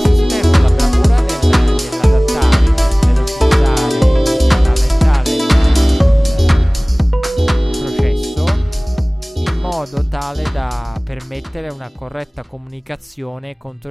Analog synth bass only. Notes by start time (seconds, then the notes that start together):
0.05 E2
0.43 E2
0.80 E1
0.93 B1
1.43 E2
2.04 C2
2.42 C2
2.78 G1
2.92 G1
3.41 C2
4.02 C2
4.40 C2
4.76 G1
4.90 G1
5.51 C2
6.00 E2
6.39 E2
6.75 E1
6.88 B1
7.38 E2
7.99 E2
8.37 E2
8.73 E1
8.87 B1
9.36 E2
9.97 C2
10.35 C2
10.71 G1
10.85 G1
11.35 C2
11.95 C2
12.34 C2
12.70 G1
12.83 G1
13.33 C2